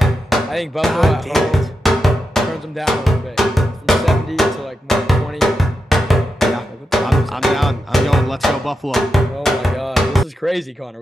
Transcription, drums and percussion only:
0.01 cajon bass loud
0.32 cajon slap loud
0.32 clap medium
0.52 cajon slap soft
0.84 cajon slap medium
0.84 clap medium
1.03 cajon bass loud
1.35 cajon slap loud
1.35 clap medium
1.54 cajon bass medium
1.54 cajon slap soft
1.85 cajon bass medium
1.85 cajon slap loud
1.85 clap loud
2.04 cajon bass loud
2.36 cajon slap loud
2.36 clap medium
2.56 cajon slap soft
2.88 cajon slap medium
2.88 clap medium
3.06 cajon bass loud
3.38 cajon slap loud
3.38 clap medium
3.57 cajon bass medium
3.57 cajon slap soft
3.89 cajon bass medium
3.89 cajon slap loud
3.89 clap loud
4.08 cajon bass loud
4.39 cajon slap medium
4.39 clap medium
4.59 cajon slap soft
4.90 cajon slap loud
4.90 clap medium
5.09 cajon bass loud
5.42 cajon slap loud
5.42 clap medium
5.60 cajon bass medium
5.60 cajon slap soft
5.92 cajon bass medium
5.92 cajon slap loud
5.92 clap medium
6.10 cajon bass loud
6.42 cajon slap loud
6.42 clap medium
6.61 cajon slap soft
6.93 cajon slap medium
6.93 clap medium
7.12 cajon bass loud
7.43 cajon slap loud
7.43 clap medium
7.62 cajon bass medium
7.62 cajon slap soft
7.94 cajon bass medium
7.94 cajon slap loud
7.94 clap loud
8.13 cajon bass loud
8.44 cajon slap loud
8.44 clap medium
8.64 cajon slap soft
8.94 cajon slap medium
8.94 clap medium
9.14 cajon bass loud
9.46 cajon slap loud
9.46 clap medium
9.65 cajon bass medium
9.65 cajon slap soft
9.96 cajon bass medium
9.96 cajon slap loud
9.96 clap loud
10.15 cajon bass loud

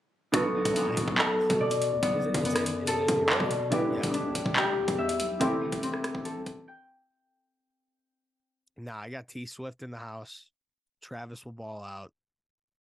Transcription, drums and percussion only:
0.34 kick loud
0.34 closed hi-hat medium
0.65 kick loud
0.65 closed hi-hat medium
0.76 closed hi-hat medium
0.97 closed hi-hat medium
1.08 kick medium
1.18 clap loud
1.50 kick loud
1.50 closed hi-hat medium
1.71 closed hi-hat medium
1.82 closed hi-hat medium
2.03 kick loud
2.03 closed hi-hat medium
2.34 kick loud
2.34 closed hi-hat medium
2.45 closed hi-hat medium
2.56 cross-stick medium
2.56 closed hi-hat medium
2.66 closed hi-hat medium
2.87 closed hi-hat medium
3.08 closed hi-hat medium
3.30 clap loud
3.40 kick loud
3.51 closed hi-hat medium
3.72 kick loud
3.72 closed hi-hat medium
4.03 kick loud
4.03 closed hi-hat medium
4.14 closed hi-hat medium
4.35 closed hi-hat medium
4.46 kick medium
4.56 clap loud
4.88 kick medium
4.88 closed hi-hat medium
5.09 closed hi-hat medium
5.20 closed hi-hat medium
5.41 kick loud
5.41 closed hi-hat medium
5.72 kick loud
5.72 closed hi-hat medium
5.83 closed hi-hat medium
5.94 cross-stick medium
6.04 cross-stick medium
6.04 closed hi-hat medium
6.15 kick medium
6.25 closed hi-hat medium
6.46 kick loud
6.46 closed hi-hat medium

